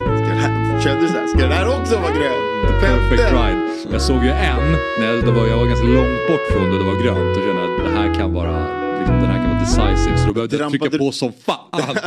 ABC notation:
X:1
M:4/4
L:1/8
Q:"Swing" 1/4=93
K:A
V:1 name="Trumpet"
A2 G2 F2 B2 | ^A2 G z F2 c2 | B2 c2 B2 B2 | G z F2 E2 G2 |]
V:2 name="Ukulele"
[EAc]2 [EGc] [EG] [EGAc]2 [EGc] [EG] | [EF^Ac]2 [EFAc] [EFc] [EFAc]2 [EFAc] [EFc] | [^DFAB]2 [DFAB] [DFA] [DFAB]2 [DFAB] [DFA] | [DEGB]2 [DEGB] [DEB] [DEGB]2 [DEGB] [DEB] |]
V:3 name="Vibraphone"
E2 E2 C2 G2 | F2 E z C2 ^A2 | F2 A2 F2 F2 | E z D2 B,2 E2 |]
V:4 name="Upright bass" clef=bass
A,,,4 E,,4 | F,,,4 C,,4 | B,,,4 F,,4 | E,,4 B,,, G,,, F,,, E,,, |]